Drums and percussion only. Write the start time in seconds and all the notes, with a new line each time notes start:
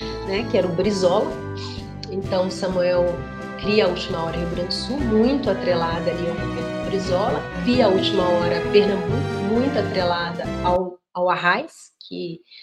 0.25 snare
0.37 concert bass drum
0.61 snare
0.83 concert bass drum, snare
1.30 concert bass drum, snare
1.77 concert bass drum, snare
2.24 concert bass drum, snare, crash
2.48 snare
2.71 concert bass drum, snare
3.06 snare
3.17 concert bass drum
3.40 snare
3.63 concert bass drum
3.85 snare
4.09 concert bass drum, snare
4.54 concert bass drum, snare
4.88 snare
5.00 concert bass drum, snare, crash
5.23 snare
5.46 concert bass drum, snare
5.80 snare
5.92 concert bass drum
6.14 snare
6.37 concert bass drum
6.60 snare
6.83 concert bass drum, snare
7.28 concert bass drum, snare
7.63 snare
7.74 concert bass drum, snare, crash
7.97 snare
8.19 concert bass drum, snare
8.53 snare
8.64 concert bass drum
8.87 snare
9.09 concert bass drum
9.31 snare
9.54 concert bass drum, snare
10.00 concert bass drum, snare
10.34 snare
10.44 concert bass drum, snare, crash
10.67 snare